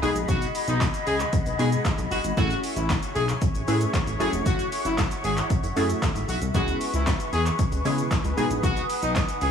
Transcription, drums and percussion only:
0.03 open hi-hat, shaker
0.16 closed hi-hat, shaker
0.29 kick, closed hi-hat, shaker
0.42 closed hi-hat, shaker
0.55 open hi-hat, shaker
0.68 closed hi-hat, shaker
0.81 kick, snare, clap, closed hi-hat, shaker
0.94 closed hi-hat, shaker
1.07 open hi-hat, shaker
1.20 clap, closed hi-hat, shaker
1.33 kick, closed hi-hat, shaker
1.46 closed hi-hat, shaker
1.59 open hi-hat, shaker
1.72 closed hi-hat, shaker
1.85 kick, snare, clap, closed hi-hat, shaker
1.98 closed hi-hat, shaker
2.11 open hi-hat, shaker
2.24 closed hi-hat, shaker
2.37 kick, closed hi-hat, shaker
2.50 closed hi-hat, shaker
2.64 open hi-hat, shaker
2.77 closed hi-hat, shaker
2.90 kick, snare, clap, closed hi-hat, shaker
3.02 closed hi-hat, shaker
3.15 open hi-hat, shaker
3.29 clap, closed hi-hat, shaker
3.42 kick, closed hi-hat, shaker
3.55 closed hi-hat, shaker
3.68 open hi-hat, shaker
3.81 closed hi-hat, shaker
3.94 kick, snare, clap, closed hi-hat, shaker
4.07 closed hi-hat, shaker
4.20 open hi-hat, shaker
4.33 closed hi-hat, shaker
4.46 kick, closed hi-hat, shaker
4.59 closed hi-hat, shaker
4.72 open hi-hat, shaker
4.85 closed hi-hat, shaker
4.98 kick, snare, clap, closed hi-hat, shaker
5.11 closed hi-hat, shaker
5.24 open hi-hat, shaker
5.38 clap, closed hi-hat, shaker
5.50 kick, closed hi-hat, shaker
5.64 closed hi-hat, shaker
5.77 open hi-hat, shaker
5.90 closed hi-hat, shaker
6.02 kick, snare, clap, closed hi-hat, shaker
6.16 closed hi-hat, shaker
6.29 open hi-hat, shaker
6.42 closed hi-hat, shaker
6.55 kick, closed hi-hat, shaker
6.68 closed hi-hat, shaker
6.81 open hi-hat, shaker
6.94 closed hi-hat, shaker
7.07 kick, snare, clap, closed hi-hat, shaker
7.20 closed hi-hat, shaker
7.33 open hi-hat, shaker
7.46 clap, closed hi-hat, shaker
7.59 kick, closed hi-hat, shaker
7.72 closed hi-hat, shaker
7.85 open hi-hat, shaker
7.98 closed hi-hat, shaker
8.11 kick, snare, clap, closed hi-hat, shaker
8.24 closed hi-hat, shaker
8.38 open hi-hat, shaker
8.51 closed hi-hat, shaker
8.64 kick, closed hi-hat, shaker
8.76 closed hi-hat, shaker
8.90 open hi-hat, shaker
9.02 closed hi-hat, shaker
9.16 kick, snare, clap, closed hi-hat, shaker
9.29 closed hi-hat, shaker
9.41 open hi-hat, shaker

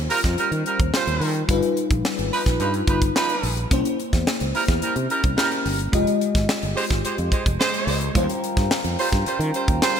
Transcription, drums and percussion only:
0.10 open hi-hat
0.24 kick, snare, closed hi-hat
0.38 closed hi-hat
0.52 closed hi-hat
0.66 closed hi-hat
0.80 kick, closed hi-hat
0.94 snare
1.07 closed hi-hat
1.21 open hi-hat
1.34 closed hi-hat
1.49 kick, closed hi-hat
1.63 closed hi-hat
1.77 closed hi-hat
1.91 kick, closed hi-hat
2.05 snare
2.19 closed hi-hat
2.33 open hi-hat
2.46 kick, snare, closed hi-hat
2.60 closed hi-hat
2.74 closed hi-hat
2.87 kick, closed hi-hat
3.02 kick, closed hi-hat
3.16 snare
3.29 closed hi-hat
3.43 open hi-hat
3.57 closed hi-hat
3.71 kick, closed hi-hat
3.85 closed hi-hat
4.00 closed hi-hat
4.13 kick, snare, closed hi-hat
4.27 snare
4.40 closed hi-hat
4.55 open hi-hat
4.68 kick, snare, closed hi-hat
4.82 closed hi-hat
4.96 closed hi-hat
5.10 closed hi-hat
5.24 kick, closed hi-hat
5.38 snare
5.51 closed hi-hat
5.66 open hi-hat
5.79 closed hi-hat
5.93 kick, closed hi-hat
6.07 closed hi-hat
6.21 closed hi-hat
6.35 kick, snare, closed hi-hat
6.49 snare
6.63 closed hi-hat
6.77 open hi-hat
6.91 kick, snare, closed hi-hat
7.05 closed hi-hat
7.18 closed hi-hat
7.32 kick, closed hi-hat
7.46 kick, closed hi-hat
7.61 snare
7.74 closed hi-hat
7.88 open hi-hat
8.01 closed hi-hat
8.15 kick, closed hi-hat
8.29 closed hi-hat
8.44 closed hi-hat
8.57 kick, snare, closed hi-hat
8.71 snare
8.85 closed hi-hat
8.99 open hi-hat
9.13 kick, snare
9.26 closed hi-hat
9.41 closed hi-hat
9.54 closed hi-hat
9.68 kick, closed hi-hat
9.82 snare
9.96 closed hi-hat

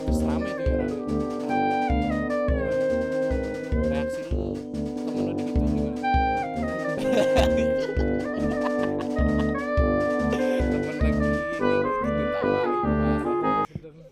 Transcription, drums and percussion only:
0.08 kick
0.19 snare
0.29 snare
0.47 snare
0.66 kick
0.87 snare
1.08 snare
1.19 snare
1.29 snare
1.39 snare
1.48 snare
1.70 snare
1.81 snare
1.90 kick
2.01 snare
2.11 snare
2.29 snare
2.48 kick
2.70 snare
2.79 snare
2.89 snare
3.00 snare
3.11 snare
3.21 snare
3.30 kick, snare
3.42 snare
3.53 snare
3.63 snare
3.72 kick
3.83 snare
3.94 snare
4.13 snare
4.22 snare
4.31 kick
4.54 snare
4.73 snare
4.85 snare
4.96 snare
5.07 snare
5.16 snare
5.37 snare
5.46 snare
5.56 kick
5.66 snare
5.77 snare
5.95 snare
6.14 kick
6.36 snare
6.55 snare
6.67 snare
6.78 snare
6.88 snare
6.98 snare
7.19 snare
7.28 snare
7.38 kick
7.49 snare
7.79 snare
7.97 kick
8.19 snare
8.39 snare
8.50 snare
8.60 snare
8.69 snare
8.78 snare
9.00 snare
9.09 snare
9.19 kick
9.28 snare
9.39 snare
9.58 snare
9.77 kick
9.99 snare
10.09 snare
10.18 snare
10.29 snare
10.40 snare
10.60 kick, snare
10.71 snare
10.82 snare
10.91 snare
11.01 kick
11.11 snare
11.22 snare
11.32 snare
11.52 snare

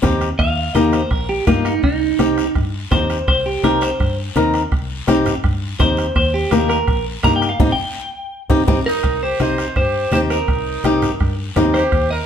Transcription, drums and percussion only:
0.03 bombo low, bombo rim, high conga, low conga, short guiro
0.21 bombo rim, short guiro
0.39 bombo low, bombo rim, high conga, long guiro
0.75 bombo rim, high conga, short guiro
0.93 bombo rim, short guiro
1.11 bombo low, bombo rim, high conga, long guiro
1.47 bombo low, bombo rim, high conga, short guiro
1.65 bombo rim, short guiro
1.83 bombo low, bombo rim, high conga, long guiro
2.19 bombo rim, high conga, short guiro
2.38 bombo rim, short guiro
2.55 bombo low, bombo rim, high conga, long guiro
2.91 bombo low, bombo rim, high conga, low conga, short guiro
3.10 bombo rim, short guiro
3.28 bombo low, bombo rim, high conga, long guiro
3.64 bombo rim, high conga, short guiro
3.81 bombo rim, short guiro
4.00 bombo low, bombo rim, high conga, long guiro
4.36 bombo rim, high conga, short guiro
4.54 bombo rim, short guiro
4.72 bombo low, bombo rim, high conga, long guiro
5.08 bombo rim, high conga, short guiro
5.26 bombo rim, low conga, short guiro
5.44 bombo low, bombo rim, high conga, long guiro
5.80 bombo low, bombo rim, high conga, low conga, short guiro
5.97 bombo rim, short guiro
6.15 bombo low, bombo rim, high conga, long guiro
6.51 bombo rim, high conga, short guiro
6.69 bombo rim, short guiro
6.87 bombo low, bombo rim, high conga, long guiro
7.23 bombo low, bombo rim, high conga, short guiro
7.42 bombo rim, short guiro
7.60 bombo low, low conga, long guiro
8.50 bombo low, low conga, long guiro
8.68 bombo low, low conga, long guiro
9.03 bombo low, bombo rim, high conga, long guiro
9.40 bombo rim, high conga, short guiro
9.58 bombo rim, short guiro
9.76 bombo low, bombo rim, high conga, long guiro
10.12 bombo rim, high conga, short guiro
10.30 bombo rim, short guiro
10.48 bombo low, bombo rim, high conga, long guiro
10.84 bombo rim, high conga, short guiro
11.02 bombo rim, low conga, short guiro
11.20 bombo low, bombo rim, high conga, long guiro
11.56 bombo rim, high conga, low conga, short guiro
11.74 bombo rim, short guiro
11.92 bombo low, bombo rim, high conga, long guiro

